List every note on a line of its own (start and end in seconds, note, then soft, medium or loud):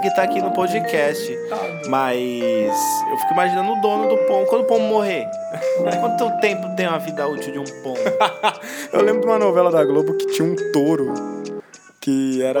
0.00 0.21 G1 medium
0.00 0.83 F5 medium
0.22 1.01 F1 medium
0.22 2.58 G3 soft
0.22 2.62 A#3 soft
0.27 2.61 D4 soft
0.27 2.65 F4 soft
0.33 2.64 A#4 soft
0.84 1.63 A#4 medium
1.05 2.59 A#1 medium
1.63 2.42 D5 medium
2.41 2.63 C5 medium
2.60 4.16 C2 medium
2.60 5.77 G3 soft
2.60 5.78 C4 soft
2.60 3.92 D4 soft
2.64 3.94 E4 soft
2.64 5.79 A#4 soft
2.68 3.20 A5 medium
3.21 4.00 G5 medium
3.94 5.77 D4 soft
3.94 5.79 E4 soft
3.94 5.78 G4 soft
3.94 5.80 C5 soft
4.03 4.80 C5 medium
4.20 5.21 E2 medium
4.80 5.58 E5 medium
5.24 5.49 G2 medium
5.50 5.74 E2 medium
5.61 5.83 C5 medium
5.75 6.51 F2 medium
5.75 8.92 F3 soft
5.75 8.93 A3 soft
5.75 8.93 D4 soft
5.79 8.94 E3 soft
5.79 8.94 G4 soft
5.85 6.36 F5 medium
6.39 7.16 E5 medium
6.54 7.30 F#2 medium
7.17 7.95 A4 medium
7.35 8.89 C2 medium
7.35 8.93 C4 soft
7.35 8.94 E4 soft
7.35 8.94 A4 soft
7.96 8.19 C5 medium
8.20 8.92 D5 medium
8.93 10.48 B1 medium
8.93 10.51 F3 soft
8.93 10.51 A3 soft
8.93 10.52 B3 soft
8.93 10.53 D4 soft
8.98 10.53 A4 soft
8.98 9.77 B4 medium
9.77 10.56 G4 medium
10.50 11.52 E2 medium
10.58 11.60 G#4 medium
11.07 11.60 E3 soft
11.07 11.60 G#3 soft
11.07 11.60 B3 soft
11.07 11.60 D4 soft
11.07 11.60 G#4 medium